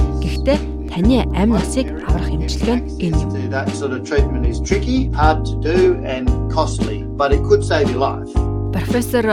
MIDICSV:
0, 0, Header, 1, 4, 480
1, 0, Start_track
1, 0, Key_signature, -3, "minor"
1, 0, Tempo, 523058
1, 958, Time_signature, 4, 2, 24, 8
1, 8551, End_track
2, 0, Start_track
2, 0, Title_t, "Tine electric piano"
2, 0, Program_c, 0, 4
2, 0, Note_on_c, 0, 58, 86
2, 0, Note_on_c, 0, 62, 78
2, 0, Note_on_c, 0, 63, 72
2, 0, Note_on_c, 0, 67, 102
2, 417, Note_off_c, 0, 58, 0
2, 419, Note_off_c, 0, 62, 0
2, 421, Note_off_c, 0, 63, 0
2, 425, Note_off_c, 0, 67, 0
2, 462, Note_on_c, 0, 58, 67
2, 468, Note_on_c, 0, 62, 61
2, 468, Note_on_c, 0, 63, 61
2, 476, Note_on_c, 0, 67, 76
2, 896, Note_off_c, 0, 58, 0
2, 899, Note_off_c, 0, 62, 0
2, 899, Note_off_c, 0, 63, 0
2, 903, Note_off_c, 0, 67, 0
2, 942, Note_on_c, 0, 58, 78
2, 947, Note_on_c, 0, 62, 79
2, 951, Note_on_c, 0, 63, 76
2, 956, Note_on_c, 0, 67, 86
2, 1376, Note_off_c, 0, 58, 0
2, 1378, Note_off_c, 0, 62, 0
2, 1381, Note_off_c, 0, 63, 0
2, 1383, Note_off_c, 0, 67, 0
2, 1428, Note_on_c, 0, 58, 83
2, 1432, Note_on_c, 0, 62, 82
2, 1437, Note_on_c, 0, 63, 77
2, 1439, Note_on_c, 0, 67, 95
2, 1859, Note_off_c, 0, 58, 0
2, 1861, Note_off_c, 0, 62, 0
2, 1863, Note_off_c, 0, 63, 0
2, 1865, Note_off_c, 0, 67, 0
2, 1911, Note_on_c, 0, 58, 88
2, 1913, Note_on_c, 0, 62, 80
2, 1915, Note_on_c, 0, 63, 75
2, 1919, Note_on_c, 0, 67, 93
2, 2340, Note_off_c, 0, 58, 0
2, 2342, Note_off_c, 0, 62, 0
2, 2343, Note_off_c, 0, 63, 0
2, 2345, Note_off_c, 0, 67, 0
2, 2390, Note_on_c, 0, 58, 70
2, 2391, Note_on_c, 0, 62, 59
2, 2394, Note_on_c, 0, 63, 60
2, 2399, Note_on_c, 0, 67, 77
2, 2820, Note_off_c, 0, 58, 0
2, 2820, Note_off_c, 0, 62, 0
2, 2822, Note_off_c, 0, 63, 0
2, 2824, Note_off_c, 0, 67, 0
2, 2862, Note_on_c, 0, 58, 76
2, 2867, Note_on_c, 0, 62, 68
2, 2869, Note_on_c, 0, 63, 81
2, 2874, Note_on_c, 0, 67, 99
2, 3296, Note_off_c, 0, 58, 0
2, 3298, Note_off_c, 0, 62, 0
2, 3299, Note_off_c, 0, 63, 0
2, 3302, Note_off_c, 0, 67, 0
2, 3352, Note_on_c, 0, 58, 75
2, 3352, Note_on_c, 0, 62, 74
2, 3358, Note_on_c, 0, 63, 70
2, 3365, Note_on_c, 0, 67, 86
2, 3781, Note_off_c, 0, 58, 0
2, 3781, Note_off_c, 0, 62, 0
2, 3784, Note_off_c, 0, 63, 0
2, 3787, Note_off_c, 0, 67, 0
2, 3827, Note_on_c, 0, 58, 92
2, 3830, Note_on_c, 0, 62, 77
2, 3834, Note_on_c, 0, 63, 85
2, 3835, Note_on_c, 0, 67, 89
2, 4258, Note_off_c, 0, 58, 0
2, 4260, Note_off_c, 0, 62, 0
2, 4262, Note_off_c, 0, 63, 0
2, 4262, Note_off_c, 0, 67, 0
2, 4312, Note_on_c, 0, 58, 66
2, 4314, Note_on_c, 0, 62, 55
2, 4318, Note_on_c, 0, 63, 62
2, 4324, Note_on_c, 0, 67, 68
2, 4741, Note_off_c, 0, 58, 0
2, 4742, Note_off_c, 0, 62, 0
2, 4744, Note_off_c, 0, 63, 0
2, 4747, Note_off_c, 0, 67, 0
2, 4786, Note_on_c, 0, 58, 78
2, 4791, Note_on_c, 0, 60, 72
2, 4795, Note_on_c, 0, 63, 74
2, 4796, Note_on_c, 0, 67, 94
2, 5218, Note_off_c, 0, 58, 0
2, 5220, Note_off_c, 0, 60, 0
2, 5222, Note_off_c, 0, 63, 0
2, 5223, Note_off_c, 0, 67, 0
2, 5267, Note_on_c, 0, 58, 82
2, 5267, Note_on_c, 0, 60, 80
2, 5272, Note_on_c, 0, 63, 66
2, 5277, Note_on_c, 0, 67, 92
2, 5698, Note_off_c, 0, 58, 0
2, 5698, Note_off_c, 0, 60, 0
2, 5701, Note_off_c, 0, 63, 0
2, 5703, Note_off_c, 0, 67, 0
2, 5742, Note_on_c, 0, 58, 78
2, 5751, Note_on_c, 0, 60, 80
2, 5752, Note_on_c, 0, 63, 73
2, 5754, Note_on_c, 0, 67, 95
2, 6176, Note_off_c, 0, 58, 0
2, 6180, Note_off_c, 0, 60, 0
2, 6181, Note_off_c, 0, 63, 0
2, 6182, Note_off_c, 0, 67, 0
2, 6224, Note_on_c, 0, 58, 64
2, 6224, Note_on_c, 0, 60, 59
2, 6230, Note_on_c, 0, 63, 66
2, 6233, Note_on_c, 0, 67, 74
2, 6657, Note_off_c, 0, 58, 0
2, 6657, Note_off_c, 0, 60, 0
2, 6660, Note_off_c, 0, 63, 0
2, 6661, Note_off_c, 0, 67, 0
2, 6703, Note_on_c, 0, 59, 83
2, 6706, Note_on_c, 0, 62, 70
2, 6708, Note_on_c, 0, 65, 75
2, 6712, Note_on_c, 0, 68, 89
2, 7136, Note_off_c, 0, 59, 0
2, 7138, Note_off_c, 0, 62, 0
2, 7139, Note_off_c, 0, 65, 0
2, 7141, Note_off_c, 0, 68, 0
2, 7188, Note_on_c, 0, 59, 83
2, 7193, Note_on_c, 0, 62, 81
2, 7195, Note_on_c, 0, 65, 83
2, 7198, Note_on_c, 0, 68, 89
2, 7619, Note_off_c, 0, 59, 0
2, 7621, Note_off_c, 0, 62, 0
2, 7622, Note_off_c, 0, 65, 0
2, 7624, Note_off_c, 0, 68, 0
2, 7660, Note_on_c, 0, 59, 91
2, 7663, Note_on_c, 0, 62, 81
2, 7667, Note_on_c, 0, 65, 80
2, 7669, Note_on_c, 0, 68, 90
2, 8095, Note_off_c, 0, 59, 0
2, 8096, Note_off_c, 0, 62, 0
2, 8098, Note_off_c, 0, 65, 0
2, 8099, Note_off_c, 0, 68, 0
2, 8139, Note_on_c, 0, 59, 70
2, 8144, Note_on_c, 0, 62, 60
2, 8148, Note_on_c, 0, 65, 64
2, 8152, Note_on_c, 0, 68, 72
2, 8551, Note_off_c, 0, 59, 0
2, 8551, Note_off_c, 0, 62, 0
2, 8551, Note_off_c, 0, 65, 0
2, 8551, Note_off_c, 0, 68, 0
2, 8551, End_track
3, 0, Start_track
3, 0, Title_t, "Fingered electric bass"
3, 0, Program_c, 1, 33
3, 0, Note_on_c, 1, 36, 88
3, 822, Note_off_c, 1, 36, 0
3, 958, Note_on_c, 1, 36, 103
3, 1782, Note_off_c, 1, 36, 0
3, 1920, Note_on_c, 1, 36, 91
3, 2743, Note_off_c, 1, 36, 0
3, 2877, Note_on_c, 1, 43, 110
3, 3701, Note_off_c, 1, 43, 0
3, 3839, Note_on_c, 1, 36, 101
3, 4250, Note_off_c, 1, 36, 0
3, 4314, Note_on_c, 1, 36, 68
3, 4531, Note_off_c, 1, 36, 0
3, 4555, Note_on_c, 1, 34, 90
3, 4772, Note_off_c, 1, 34, 0
3, 4799, Note_on_c, 1, 32, 103
3, 5622, Note_off_c, 1, 32, 0
3, 5761, Note_on_c, 1, 32, 104
3, 6583, Note_off_c, 1, 32, 0
3, 6721, Note_on_c, 1, 31, 111
3, 7543, Note_off_c, 1, 31, 0
3, 7678, Note_on_c, 1, 31, 95
3, 8502, Note_off_c, 1, 31, 0
3, 8551, End_track
4, 0, Start_track
4, 0, Title_t, "Drums"
4, 0, Note_on_c, 9, 36, 101
4, 0, Note_on_c, 9, 42, 63
4, 88, Note_off_c, 9, 42, 0
4, 89, Note_off_c, 9, 36, 0
4, 480, Note_on_c, 9, 42, 53
4, 494, Note_on_c, 9, 38, 105
4, 572, Note_off_c, 9, 42, 0
4, 586, Note_off_c, 9, 38, 0
4, 959, Note_on_c, 9, 36, 107
4, 960, Note_on_c, 9, 42, 69
4, 1050, Note_off_c, 9, 36, 0
4, 1052, Note_off_c, 9, 42, 0
4, 1440, Note_on_c, 9, 42, 58
4, 1454, Note_on_c, 9, 38, 105
4, 1532, Note_off_c, 9, 42, 0
4, 1546, Note_off_c, 9, 38, 0
4, 1920, Note_on_c, 9, 36, 101
4, 1920, Note_on_c, 9, 42, 62
4, 2012, Note_off_c, 9, 36, 0
4, 2012, Note_off_c, 9, 42, 0
4, 2400, Note_on_c, 9, 42, 59
4, 2413, Note_on_c, 9, 38, 98
4, 2492, Note_off_c, 9, 42, 0
4, 2505, Note_off_c, 9, 38, 0
4, 2875, Note_on_c, 9, 42, 67
4, 2878, Note_on_c, 9, 36, 104
4, 2967, Note_off_c, 9, 42, 0
4, 2970, Note_off_c, 9, 36, 0
4, 3360, Note_on_c, 9, 42, 58
4, 3373, Note_on_c, 9, 38, 94
4, 3451, Note_off_c, 9, 42, 0
4, 3465, Note_off_c, 9, 38, 0
4, 3838, Note_on_c, 9, 36, 110
4, 3839, Note_on_c, 9, 42, 57
4, 3930, Note_off_c, 9, 36, 0
4, 3931, Note_off_c, 9, 42, 0
4, 4077, Note_on_c, 9, 36, 72
4, 4169, Note_off_c, 9, 36, 0
4, 4313, Note_on_c, 9, 42, 56
4, 4327, Note_on_c, 9, 38, 101
4, 4405, Note_off_c, 9, 42, 0
4, 4419, Note_off_c, 9, 38, 0
4, 4701, Note_on_c, 9, 38, 28
4, 4792, Note_off_c, 9, 38, 0
4, 4799, Note_on_c, 9, 36, 109
4, 4802, Note_on_c, 9, 42, 62
4, 4891, Note_off_c, 9, 36, 0
4, 4893, Note_off_c, 9, 42, 0
4, 5280, Note_on_c, 9, 42, 52
4, 5294, Note_on_c, 9, 38, 104
4, 5372, Note_off_c, 9, 42, 0
4, 5386, Note_off_c, 9, 38, 0
4, 5759, Note_on_c, 9, 36, 116
4, 5761, Note_on_c, 9, 42, 60
4, 5851, Note_off_c, 9, 36, 0
4, 5853, Note_off_c, 9, 42, 0
4, 6240, Note_on_c, 9, 42, 55
4, 6254, Note_on_c, 9, 38, 108
4, 6332, Note_off_c, 9, 42, 0
4, 6345, Note_off_c, 9, 38, 0
4, 6718, Note_on_c, 9, 36, 114
4, 6720, Note_on_c, 9, 42, 67
4, 6810, Note_off_c, 9, 36, 0
4, 6812, Note_off_c, 9, 42, 0
4, 7195, Note_on_c, 9, 42, 58
4, 7209, Note_on_c, 9, 38, 106
4, 7287, Note_off_c, 9, 42, 0
4, 7301, Note_off_c, 9, 38, 0
4, 7675, Note_on_c, 9, 42, 65
4, 7676, Note_on_c, 9, 36, 103
4, 7767, Note_off_c, 9, 42, 0
4, 7768, Note_off_c, 9, 36, 0
4, 8158, Note_on_c, 9, 42, 63
4, 8171, Note_on_c, 9, 38, 100
4, 8249, Note_off_c, 9, 42, 0
4, 8263, Note_off_c, 9, 38, 0
4, 8551, End_track
0, 0, End_of_file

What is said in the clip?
Гэхдээ таны амь насыг аврах эмчилгээ нь энэ юм. Профессор